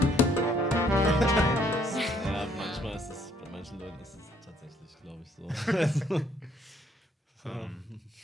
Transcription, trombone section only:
0.38 0.53 A#2 medium
0.38 0.53 D3 loud
0.54 0.70 D3 medium
0.54 0.70 F3 loud
0.71 0.87 D3 medium
0.71 0.87 F3 loud
0.89 1.20 D#3 medium
0.89 1.20 G3 loud
1.22 1.55 G3 medium
1.22 1.54 A#3 loud
1.57 1.91 D#3 medium
1.57 1.90 A3 loud
1.91 2.23 F3 medium
1.91 2.23 A3 loud
2.26 2.43 D#3 medium
2.26 2.42 G3 loud
2.44 2.58 D3 medium
2.44 2.60 F#3 loud
2.59 2.91 A#2 medium
2.59 2.91 D3 loud
3.12 3.27 D3 medium
3.12 3.27 G3 loud
3.29 3.46 G3 medium
3.29 3.46 A#3 medium
3.46 3.63 F3 medium
3.46 3.63 A3 loud
3.63 3.79 D#3 medium
3.63 3.79 G3 loud
3.81 3.96 D#3 medium
3.81 3.96 G3 loud
3.97 4.13 D#3 medium
3.97 4.13 G3 loud
4.15 4.46 D#3 medium
4.15 4.46 A3 loud
4.49 4.65 D#3 medium
4.49 4.65 G3 loud
4.66 4.98 D3 medium
4.66 5.00 F3 loud
4.99 5.68 D3 medium
4.99 5.68 F#3 medium

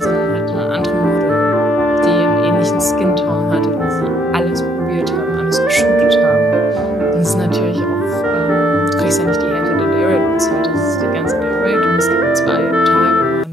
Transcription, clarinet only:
0.05 0.52 G4 medium
0.80 1.06 F4 medium
1.04 1.31 G4 medium
1.29 1.54 A4 medium
1.53 1.77 F4 medium
1.78 2.48 F4 medium
2.53 2.71 G4 medium
2.71 2.79 G4 medium
2.77 3.27 F4 medium
3.78 4.01 A4 medium
4.03 4.81 G4 medium
4.79 5.06 F4 medium
5.05 5.55 G4 medium
5.54 5.69 C5 medium
5.67 7.27 D5 medium
7.76 8.02 F4 medium
8.01 8.23 G4 medium
8.24 8.51 A#4 medium
8.50 8.99 A4 medium
9.01 9.23 G4 medium
9.27 9.53 A#4 medium
9.52 9.81 A4 medium
9.80 10.26 G4 loud
10.27 11.27 F4 medium
11.25 11.31 A#4 medium
11.30 11.42 C5 medium
11.40 11.75 A#4 medium
11.74 11.98 A4 loud
11.98 12.24 A#4 loud
12.23 12.46 D5 medium
12.47 12.61 A4 medium
12.47 12.52 A#4 medium
12.59 12.71 A#4 medium
12.72 13.24 A4 loud
13.22 13.44 G4 medium

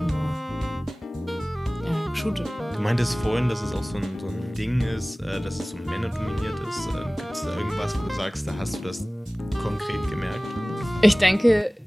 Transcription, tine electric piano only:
0.00 0.28 A#3 medium
0.00 0.28 D4 medium
0.00 0.28 D#4 medium
0.00 0.29 A4 medium
0.49 0.81 A#3 medium
0.49 0.81 D4 medium
0.49 0.81 D#4 medium
0.49 0.81 G4 medium
1.02 1.41 A#3 medium
1.02 1.41 D4 medium
1.02 1.41 D#4 medium
1.02 1.41 G4 medium
1.66 1.98 G#3 medium
1.66 1.98 C4 medium
1.66 1.98 D#4 medium
1.66 1.98 G4 medium
2.18 2.74 G#3 medium
2.18 2.74 C4 medium
2.18 2.74 D#4 medium
2.18 2.74 G4 medium
3.10 3.42 G#3 medium
3.10 3.42 C4 medium
3.10 3.42 D#4 medium
3.10 3.42 F4 medium
3.63 3.95 G#3 medium
3.63 3.95 C4 medium
3.63 3.95 D#4 medium
3.63 3.95 G4 medium
4.14 4.54 G#3 medium
4.14 4.54 C4 medium
4.14 4.55 D#4 medium
4.14 4.54 G4 medium
4.80 5.12 A#3 medium
4.80 5.12 D4 medium
4.80 5.12 D#4 medium
4.80 5.12 G4 medium
5.33 5.88 A#3 medium
5.33 5.88 D4 medium
5.33 5.88 D#4 medium
5.33 5.88 A4 loud
6.24 6.56 A#3 medium
6.24 6.56 D4 medium
6.24 6.56 D#4 medium
6.24 6.57 A#4 medium
6.76 7.08 A#3 medium
6.76 7.08 D4 medium
6.76 7.08 D#4 medium
6.76 7.08 G4 medium
7.29 7.69 A#3 medium
7.29 7.69 D4 medium
7.29 7.69 D#4 medium
7.29 7.69 G4 medium
7.94 8.26 G#3 medium
7.94 8.26 C4 medium
7.94 8.26 D#4 medium
7.94 8.26 G4 medium
8.47 9.02 G#3 medium
8.47 9.02 C4 medium
8.47 9.02 D#4 medium
8.47 9.02 F4 medium
9.39 9.70 G#3 medium
9.39 9.70 C4 medium
9.39 9.70 D#4 medium
9.39 9.70 G#4 medium
9.92 10.23 G#3 medium
9.92 10.23 C4 medium
9.92 10.23 D#4 medium
9.92 10.24 G4 medium
10.45 10.83 G#3 medium
10.45 10.83 C4 medium
10.45 10.84 D#4 medium
10.45 10.84 G4 medium
11.09 11.40 A#3 medium
11.09 11.41 D#4 medium
11.09 11.41 G4 medium
11.09 11.41 D5 medium

